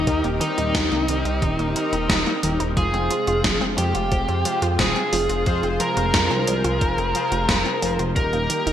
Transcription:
Already playing: D#3 G3 D#4 G4
0.07 D#2 D#3 C4 D#4 G4 A#4, kick, closed hi-hat
0.24 D#1 A#3, closed hi-hat
0.41 D#3 D#4, closed hi-hat
0.58 D#1 D#4, closed hi-hat
0.75 D#2 D#3, kick, snare, closed hi-hat
0.92 C2 A#3, closed hi-hat
1.08 C2 D#3, closed hi-hat
1.25 C2 D#4, closed hi-hat
1.42 D#1 D#3, kick, closed hi-hat
1.59 D#1 A#3, closed hi-hat
1.76 D#3 D#4 G4 A#4, closed hi-hat
1.93 D#1 D#4, closed hi-hat
2.10 D#1 D#3, kick, snare, closed hi-hat
2.26 A#3, closed hi-hat
2.43 D#1 D#3 D#4 G4 A#4, closed hi-hat
2.60 D#1 D#4, closed hi-hat
2.77 F1 C3 F3 G#3 F4 G#4 C5, kick, closed hi-hat
2.94 F1 C4, closed hi-hat
3.10 F3, closed hi-hat
3.27 F1 F4, closed hi-hat
3.44 F1 F3, kick, snare, closed hi-hat
3.61 F1 C4, closed hi-hat
3.78 F2 F3 G4, closed hi-hat
3.95 F1 F4, closed hi-hat
4.12 F1 F3, kick, closed hi-hat
4.28 F2 C4, closed hi-hat
4.45 F3 F4 G#4 C5, closed hi-hat
4.62 F2 F4, closed hi-hat
4.79 D#1 F3 G#4, kick, snare, closed hi-hat
4.96 C4, closed hi-hat
5.13 F1 F3, open hi-hat
5.29 F1 F4, closed hi-hat
5.46 F2 F3 F4 G#4 C5, kick, closed hi-hat
5.63 F1 C4, closed hi-hat
5.80 F3 A#4, closed hi-hat
5.97 F1 F4, closed hi-hat
6.14 F2 F3, kick, snare, closed hi-hat
6.31 C2 C4, closed hi-hat
6.47 C2 F3, closed hi-hat
6.64 C2 F4, closed hi-hat
6.81 F1 F3, kick, closed hi-hat
6.98 F1 C4, closed hi-hat
7.15 F3 F4 G#4 C5, closed hi-hat
7.32 F1 F4, closed hi-hat
7.49 F1 F3, kick, snare, closed hi-hat
7.65 C4, closed hi-hat
7.82 F1 F3 F4 G#4 C5, open hi-hat
7.99 F1 F4, closed hi-hat
8.16 D#1 D#3 G3 A#3 D#4 G4 A#4, kick, closed hi-hat
8.33 D#1 A#3, closed hi-hat
8.50 D#3, closed hi-hat
8.67 D#1 D#4, closed hi-hat

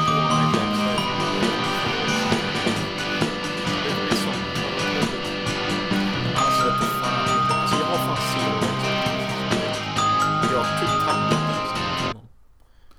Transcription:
Already playing: G4 D#5 A#5
0.08 D#2 D#3 G3 A#3 D#4 G4 D6, kick
0.29 D#2 C6, open hi-hat
0.52 G#2 D#3 G3 A#3 D#4 G4, kick, snare
0.75 D#3 G3 A#3 D#4 G4, open hi-hat
0.96 G1 G2 D3 F3 G3 B3 D4 G4 F5 B5, kick
1.18 G1, open hi-hat
1.41 G1 G2 D3 F3 G3 B3 D4 G4, kick, snare
1.63 G1 G2 D3 F3 G3 B3 D4 G4, open hi-hat
1.86 G1 G2 D3 F3 G3 B3 D4 G4, kick
2.07 D2, open hi-hat
2.30 G1 G2 D3 F3 G3 B3 D4 G4, kick, snare
2.53 G1 G2 D3 F3 G3 B3 D4 G4, snare
2.66 snare
2.75 G1 F3 B3 D4, muted distorted electric guitar stroke, kick, closed hi-hat
2.98 G1 G3 B3 D4 B4, closed hi-hat
3.21 G1 F3 B3 D4, muted distorted electric guitar stroke, kick, snare, closed hi-hat
3.43 G1, muted distorted electric guitar stroke, closed hi-hat
3.56 snare
3.65 G1 F3 G3 B3 D4 B4, kick, closed hi-hat
3.88 G1 B3 D4, muted distorted electric guitar stroke, closed hi-hat
4.10 G2 F3 G3 B3 D4 B4, kick, snare, closed hi-hat
4.33 F1 B3 D4, muted distorted electric guitar stroke, closed hi-hat
4.55 G1 F3 B3 D4, muted distorted electric guitar stroke, kick, closed hi-hat
4.78 G1 G3 B3 D4 B4, closed hi-hat
5.00 G1 F3 B3 D4, muted distorted electric guitar stroke, kick, snare, closed hi-hat
5.23 G1, muted distorted electric guitar stroke, closed hi-hat
5.46 G1 F3 G3 B3 D4 B4, kick, closed hi-hat
5.68 G1 B3 D4, muted distorted electric guitar stroke, closed hi-hat
5.90 G2 F3 G3 B3 D4 B4, kick, snare
6.12 B1 B3 D4, muted distorted electric guitar stroke, mid tom
6.25 floor tom
6.36 C2 C3 G3 C4 D#4 G4 A#4 D#5 G5 C6 D#6, kick, crash
6.58 C2 F6, closed hi-hat
6.81 C2, kick, snare, closed hi-hat
7.04 C3 G3 C4 D#4 G4, closed hi-hat
7.26 C2 D#6, kick, closed hi-hat
7.48 C2 A#5, closed hi-hat
7.71 G1 G3 C4 D#4 G4 C6, kick, snare, closed hi-hat
7.94 C2, closed hi-hat
8.15 C2 C3 G3 C4 D#4 G4, kick, closed hi-hat
8.39 C2, closed hi-hat
8.61 C2, kick, snare, closed hi-hat
8.83 C3 G3 C4 D#4 G4, closed hi-hat
9.06 C2, kick, closed hi-hat
9.28 C2, closed hi-hat
9.51 G1 G3 C4 D#4 G4, kick, snare, closed hi-hat
9.73 G#1 G#2 D#3 G#3 C4 D#4 G#4 C6, closed hi-hat
9.96 G#1 C4 D#4 G#4 D#6, kick, closed hi-hat
10.19 G#1 F6, closed hi-hat
10.41 G#1 G#2 D#3 G#3 C4 D#4 G#4, kick, snare, closed hi-hat
10.63 C4 D#4 G#4, closed hi-hat
10.86 G#1 D#6, kick, closed hi-hat
11.09 G#1 A#5, closed hi-hat
11.31 D#2 C4 D#4 G#4 C6, kick, snare, closed hi-hat
11.53 G1, closed hi-hat
11.75 F1 F3 C4 D#4 F4 A4 F5, kick, closed hi-hat
11.98 F1, closed hi-hat

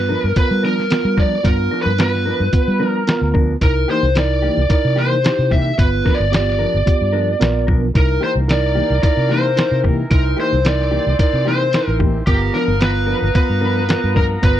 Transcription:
Already playing: G2 B3 F4 B4
0.09 F3 B3 D4 A#4
0.24 G2 A#4
0.36 B3 F4 A#4 B4, kick, closed hi-hat
0.51 G3
0.63 F3 B3 D4 A#4
0.80 snare
0.90 B3 F4 A#4, snare, closed hi-hat
1.05 G3
1.17 F3 B3 D4 A#4 D5, kick
1.43 G2 B3 F4 A#4, kick, closed hi-hat
1.71 F3 B3 D4 A#4
1.82 G2 B4
1.98 B3 F4 B4, snare, closed hi-hat
2.15 snare
2.26 F3 B3 D4 A#4
2.40 G2
2.52 B3 F4 B4, kick, closed hi-hat
2.68 G3
2.79 F3 B3 D4 A#4
2.85 A#4
3.07 B3 F4 A#4, snare, closed hi-hat
3.22 D2
3.34 F3 B3 D4 A#4, kick
3.61 C2 D#4 E4 A#4, kick, closed hi-hat
3.88 E3 A#3 D#4 G4 C5
4.03 C2
4.15 D#4 E4 A#4 D5, snare, closed hi-hat
4.42 E3 A#3 D#4 G4
4.57 C2
4.69 D#4 E4 A#4 D5, kick, closed hi-hat
4.85 C3
4.96 E3 A#3 D#4 G4 C5
5.24 D#4 E4 G4, snare, closed hi-hat
5.39 C3
5.51 E3 A#3 D#4 G4 E5, kick
5.78 G1 B3 F4 B4, kick, closed hi-hat
6.05 F3 B3 D4 A#4, kick, snare
6.14 D5
6.20 G1
6.31 B3 F4 G4 D5, snare, closed hi-hat
6.50 snare
6.59 F3 B3 D4 A#4
6.74 G1
6.86 B3 F4 G4, kick, closed hi-hat
7.01 G2
7.12 F3 B3 D4 A#4
7.40 A#1 B3 F4 A#4, snare, closed hi-hat
7.67 B1 F3 B3 D4 A#4, kick
7.94 C2 E3 A#3 D#4 E4 A#4, kick, closed hi-hat
8.21 E3 A#3 D#4 G4 C5
8.36 C2
8.48 D#4 E4 A#4 D5, snare, closed hi-hat
8.75 E3 A#3 D#4 G4
8.90 C2
9.02 D#4 E4 A#4 D5, kick, closed hi-hat
9.17 C3
9.29 E3 A#3 D#4 G4 C5
9.56 D#4 E4 A#4, snare, closed hi-hat
9.71 C3
9.83 E3 A#3 D#4 G4, kick
10.10 C2 C4 D#4 E4 A#4 C5, kick, closed hi-hat
10.37 E3 A#3 D#4 G4 C5
10.53 C2
10.65 D#4 E4 A#4 D5, snare, closed hi-hat
10.81 snare
10.91 E3 A#3 D#4 G4
11.07 C2
11.19 D#4 E4 A#4 D5, kick, closed hi-hat
11.33 C3
11.45 E3 A#3 D#4 G4 C5
11.73 D#4 E4 A#4, snare, closed hi-hat
11.87 A1
11.99 E3 A#3 D#4 G4, kick
12.27 G1 B3 F4 G4 A#4 F5 A#5, kick, closed hi-hat
12.53 F3 B3 D4 A#4, snare
12.68 G1
12.81 B3 F4 B4, snare, closed hi-hat
13.06 F3 B3 D4 A#4
13.22 G1
13.35 B3 F4 B4, kick, closed hi-hat
13.50 G2
13.61 F3 B3 D4 A#4
13.89 B3 F4 A#4, snare, closed hi-hat
14.04 G2
14.15 F3 B3 D4 A#4, kick
14.42 G1 B3 F4 B4, kick, closed hi-hat

